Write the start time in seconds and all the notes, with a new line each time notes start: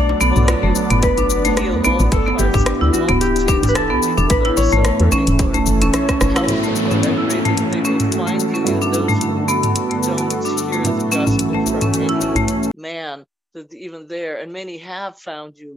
Already playing: B1 F#3 A3 B3 D4 A4 D5
0.09 djembe slap
0.21 B1 B3, djembe slap, cabasa
0.36 B1, mid tom, cabasa
0.48 cross-stick, closed hi-hat, cabasa
0.63 F#1 A3
0.75 djembe tone, cabasa
0.90 F#1 B3, closed hi-hat, mid tom, cabasa
1.03 B4, kick, closed hi-hat, cabasa
1.18 D4, closed hi-hat, djembe bass, cabasa
1.30 cabasa
1.45 A3, closed hi-hat, djembe tone, cabasa
1.57 cross-stick, closed hi-hat, djembe tone, cabasa
1.72 E2, djembe slap
1.84 B3, djembe tone, djembe bass, cabasa
2.00 A1, djembe slap, cabasa
2.12 G1 E3 A4, kick, closed hi-hat, cabasa
2.26 B3, djembe slap
2.39 G1 G4, djembe slap, cabasa
2.54 G1 D4, kick, mid tom, djembe tone, cabasa
2.66 cross-stick, closed hi-hat, cabasa
2.81 D2 E4
2.93 F#4, djembe tone, cabasa
3.08 D1 B3 G4, kick, closed hi-hat, mid tom, cabasa
3.21 G4, closed hi-hat, cabasa
3.36 closed hi-hat, djembe slap, cabasa
3.48 D4, kick, cabasa
3.63 closed hi-hat, mid tom, djembe slap, djembe bass, cabasa
3.69 B4
3.75 A4, cross-stick, closed hi-hat, cabasa
3.90 B1 B3
4.03 cabasa
4.17 E1 D4, djembe slap, cabasa
4.30 A1 B4, kick, closed hi-hat, cabasa
4.45 E4, closed hi-hat, djembe slap
4.57 A1 C#5, djembe slap, cabasa
4.68 A3
4.72 A1 A3, mid tom, djembe tone, cabasa
4.85 cross-stick, closed hi-hat, cabasa
5.00 E2, closed hi-hat
5.11 C#4, djembe tone, djembe bass, cabasa
5.27 E1 A4 C#5, closed hi-hat, mid tom, cabasa
5.39 kick, closed hi-hat, cabasa
5.54 A3, closed hi-hat, djembe bass, cabasa
5.66 F#1, djembe slap, cabasa
5.82 E1 C#4, closed hi-hat, djembe tone, cabasa
5.94 cross-stick, closed hi-hat, djembe tone, cabasa
6.09 C#4, kick, cross-stick, closed hi-hat, djembe slap, cabasa
6.21 F#1, cross-stick, djembe bass, cabasa
6.36 E4, cross-stick, closed hi-hat, djembe slap, cabasa
6.47 A2 F#3 B3 E4, closed hi-hat, downlifter, cabasa
6.63 A3, cabasa
6.76 cabasa
6.90 C#4, mid tom, cabasa
7.03 closed hi-hat, cabasa
7.18 E4
7.30 F#4, cabasa
7.45 A3, closed hi-hat, mid tom, cabasa
7.57 closed hi-hat, cabasa
7.73 closed hi-hat
7.85 C#4, cabasa
8.00 closed hi-hat, mid tom, cabasa
8.12 closed hi-hat, cabasa
8.27 A3, cabasa
8.40 cabasa
8.54 C#4, cabasa
8.64 G2 D3 F#3 B3, closed hi-hat, cabasa
8.69 E4
8.82 D4, cabasa
8.94 cabasa
9.09 A3, mid tom, cabasa
9.21 closed hi-hat, cabasa
9.30 B3
9.48 B3, cabasa
9.63 closed hi-hat, mid tom, cabasa
9.76 closed hi-hat, cabasa
9.91 A3, closed hi-hat
10.03 cabasa
10.18 B3, closed hi-hat, cabasa
10.30 closed hi-hat, cabasa
10.45 D4, cabasa
10.58 cabasa
10.72 A3, cabasa
10.83 A2 E3 F#3 B3 E4, closed hi-hat, cabasa
11.00 cabasa
11.12 A3 C#4, cabasa
11.27 C#4, mid tom, djembe tone, cabasa
11.39 closed hi-hat, cabasa
11.54 A3, djembe slap
11.66 djembe slap, djembe tone, cabasa
11.81 C#4, closed hi-hat, mid tom, cabasa
11.94 closed hi-hat, cabasa
12.09 E4, closed hi-hat
12.21 djembe slap, cabasa
12.35 A3, closed hi-hat, mid tom, djembe bass, cabasa
12.48 closed hi-hat, cabasa
12.63 cabasa